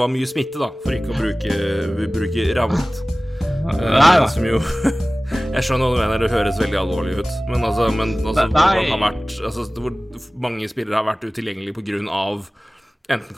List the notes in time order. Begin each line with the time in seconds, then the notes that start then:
0.23 A4
0.85 A1 A3 D4 G4 C5 E5, kick, closed hi-hat
1.17 D5, closed hi-hat
1.40 C5
1.49 E2, snare, closed hi-hat
1.81 A3 D4 G4 B4 C5 D5, closed hi-hat
2.04 A4
2.13 E2 A4, closed hi-hat
2.44 C5, kick, closed hi-hat
2.74 F#1 A#4, closed hi-hat
2.79 B4, snare
3.08 kick, closed hi-hat
3.41 G1 D5, kick, closed hi-hat
3.72 A3 D4 G4 C5 E5 F5, kick, closed hi-hat
3.96 D5
4.04 D2, snare, closed hi-hat
4.36 A3 D4 G4 C5 E5, kick, closed hi-hat
4.57 A#4, kick
4.68 C2 A#4, closed hi-hat
5.00 D5, kick, closed hi-hat
5.31 E1 A3 D4 G4 C5 E5, snare, closed hi-hat
5.64 closed hi-hat
5.96 F1 E5, kick, closed hi-hat
6.28 F5, closed hi-hat
6.50 E5
6.60 C2 C5, snare, closed hi-hat
6.91 A3 D4 G4 C5 E5, closed hi-hat
7.12 closed hi-hat
7.23 B1 E5, closed hi-hat
7.55 F5, kick, closed hi-hat
7.78 E5
7.87 A1 A3 D4 G4 A4 C5 E5, snare, closed hi-hat
8.18 kick, closed hi-hat
8.51 E1 C5, kick
8.82 B3 D4 E4 G#4 C5 D5
8.90 D5
9.05 B4
9.15 B1
9.70 A4
9.79 G#1 G#4
10.10 B3 D4 E4 G#4 D5
10.43 D#1
10.75 snare
10.96 snare